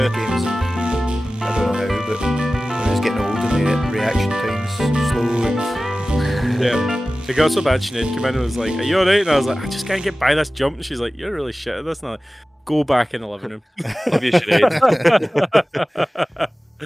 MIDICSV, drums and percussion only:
0, 0, Header, 1, 2, 480
1, 0, Start_track
1, 0, Key_signature, 0, "major"
1, 0, Tempo, 322928
1, 887, Time_signature, 4, 2, 24, 8
1, 22156, End_track
2, 0, Start_track
2, 0, Title_t, "Drums"
2, 401, Note_on_c, 9, 73, 71
2, 416, Note_on_c, 9, 63, 80
2, 550, Note_off_c, 9, 73, 0
2, 565, Note_off_c, 9, 63, 0
2, 638, Note_on_c, 9, 73, 73
2, 786, Note_off_c, 9, 73, 0
2, 877, Note_on_c, 9, 74, 74
2, 1025, Note_off_c, 9, 74, 0
2, 1123, Note_on_c, 9, 63, 73
2, 1272, Note_off_c, 9, 63, 0
2, 1366, Note_on_c, 9, 73, 72
2, 1367, Note_on_c, 9, 63, 79
2, 1515, Note_off_c, 9, 73, 0
2, 1516, Note_off_c, 9, 63, 0
2, 1597, Note_on_c, 9, 73, 70
2, 1745, Note_off_c, 9, 73, 0
2, 1854, Note_on_c, 9, 74, 70
2, 2002, Note_off_c, 9, 74, 0
2, 2321, Note_on_c, 9, 73, 67
2, 2326, Note_on_c, 9, 63, 78
2, 2326, Note_on_c, 9, 64, 78
2, 2469, Note_off_c, 9, 73, 0
2, 2475, Note_off_c, 9, 63, 0
2, 2475, Note_off_c, 9, 64, 0
2, 2572, Note_on_c, 9, 73, 67
2, 2721, Note_off_c, 9, 73, 0
2, 2796, Note_on_c, 9, 74, 68
2, 2945, Note_off_c, 9, 74, 0
2, 3270, Note_on_c, 9, 73, 73
2, 3276, Note_on_c, 9, 63, 77
2, 3419, Note_off_c, 9, 73, 0
2, 3424, Note_off_c, 9, 63, 0
2, 3515, Note_on_c, 9, 73, 71
2, 3664, Note_off_c, 9, 73, 0
2, 3760, Note_on_c, 9, 74, 74
2, 3909, Note_off_c, 9, 74, 0
2, 4245, Note_on_c, 9, 63, 80
2, 4248, Note_on_c, 9, 73, 65
2, 4393, Note_off_c, 9, 63, 0
2, 4397, Note_off_c, 9, 73, 0
2, 4488, Note_on_c, 9, 73, 69
2, 4636, Note_off_c, 9, 73, 0
2, 4729, Note_on_c, 9, 74, 66
2, 4877, Note_off_c, 9, 74, 0
2, 4962, Note_on_c, 9, 63, 76
2, 4962, Note_on_c, 9, 64, 69
2, 5111, Note_off_c, 9, 63, 0
2, 5111, Note_off_c, 9, 64, 0
2, 5202, Note_on_c, 9, 73, 73
2, 5208, Note_on_c, 9, 63, 88
2, 5351, Note_off_c, 9, 73, 0
2, 5356, Note_off_c, 9, 63, 0
2, 5436, Note_on_c, 9, 73, 71
2, 5585, Note_off_c, 9, 73, 0
2, 5672, Note_on_c, 9, 74, 74
2, 5821, Note_off_c, 9, 74, 0
2, 6147, Note_on_c, 9, 73, 72
2, 6165, Note_on_c, 9, 63, 80
2, 6165, Note_on_c, 9, 64, 90
2, 6296, Note_off_c, 9, 73, 0
2, 6314, Note_off_c, 9, 63, 0
2, 6314, Note_off_c, 9, 64, 0
2, 6394, Note_on_c, 9, 73, 61
2, 6543, Note_off_c, 9, 73, 0
2, 6628, Note_on_c, 9, 74, 71
2, 6776, Note_off_c, 9, 74, 0
2, 7103, Note_on_c, 9, 73, 74
2, 7127, Note_on_c, 9, 63, 85
2, 7252, Note_off_c, 9, 73, 0
2, 7276, Note_off_c, 9, 63, 0
2, 7334, Note_on_c, 9, 73, 74
2, 7483, Note_off_c, 9, 73, 0
2, 7585, Note_on_c, 9, 74, 77
2, 7733, Note_off_c, 9, 74, 0
2, 8057, Note_on_c, 9, 73, 68
2, 8080, Note_on_c, 9, 63, 81
2, 8206, Note_off_c, 9, 73, 0
2, 8229, Note_off_c, 9, 63, 0
2, 8313, Note_on_c, 9, 73, 71
2, 8462, Note_off_c, 9, 73, 0
2, 8547, Note_on_c, 9, 74, 68
2, 8695, Note_off_c, 9, 74, 0
2, 9038, Note_on_c, 9, 63, 77
2, 9040, Note_on_c, 9, 73, 72
2, 9187, Note_off_c, 9, 63, 0
2, 9189, Note_off_c, 9, 73, 0
2, 9276, Note_on_c, 9, 73, 74
2, 9424, Note_off_c, 9, 73, 0
2, 9514, Note_on_c, 9, 74, 69
2, 9663, Note_off_c, 9, 74, 0
2, 9996, Note_on_c, 9, 73, 68
2, 10000, Note_on_c, 9, 63, 82
2, 10000, Note_on_c, 9, 64, 77
2, 10144, Note_off_c, 9, 73, 0
2, 10149, Note_off_c, 9, 63, 0
2, 10149, Note_off_c, 9, 64, 0
2, 10245, Note_on_c, 9, 73, 66
2, 10394, Note_off_c, 9, 73, 0
2, 10492, Note_on_c, 9, 74, 65
2, 10641, Note_off_c, 9, 74, 0
2, 10959, Note_on_c, 9, 63, 73
2, 10970, Note_on_c, 9, 73, 73
2, 11108, Note_off_c, 9, 63, 0
2, 11118, Note_off_c, 9, 73, 0
2, 11221, Note_on_c, 9, 73, 72
2, 11370, Note_off_c, 9, 73, 0
2, 11459, Note_on_c, 9, 74, 72
2, 11607, Note_off_c, 9, 74, 0
2, 11917, Note_on_c, 9, 63, 78
2, 11930, Note_on_c, 9, 73, 69
2, 12066, Note_off_c, 9, 63, 0
2, 12079, Note_off_c, 9, 73, 0
2, 12159, Note_on_c, 9, 73, 65
2, 12307, Note_off_c, 9, 73, 0
2, 12389, Note_on_c, 9, 74, 68
2, 12538, Note_off_c, 9, 74, 0
2, 12647, Note_on_c, 9, 63, 61
2, 12795, Note_off_c, 9, 63, 0
2, 12874, Note_on_c, 9, 63, 79
2, 12881, Note_on_c, 9, 73, 64
2, 13023, Note_off_c, 9, 63, 0
2, 13030, Note_off_c, 9, 73, 0
2, 13110, Note_on_c, 9, 73, 65
2, 13258, Note_off_c, 9, 73, 0
2, 13358, Note_on_c, 9, 74, 68
2, 13507, Note_off_c, 9, 74, 0
2, 13834, Note_on_c, 9, 73, 65
2, 13837, Note_on_c, 9, 63, 71
2, 13983, Note_off_c, 9, 73, 0
2, 13985, Note_off_c, 9, 63, 0
2, 14078, Note_on_c, 9, 73, 65
2, 14227, Note_off_c, 9, 73, 0
2, 14318, Note_on_c, 9, 64, 82
2, 14326, Note_on_c, 9, 74, 77
2, 14467, Note_off_c, 9, 64, 0
2, 14475, Note_off_c, 9, 74, 0
2, 22156, End_track
0, 0, End_of_file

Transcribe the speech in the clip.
Yeah. at games, and I don't know how, but I was just getting old, and the re- reaction times are slow, and Yeah. It got so bad, Sinead came in and was like, Are you alright? And I was like, I just can't get by this jump. And she's like, You're really shit at this. And I'm like, Go back in the living room. Love you, Sinead.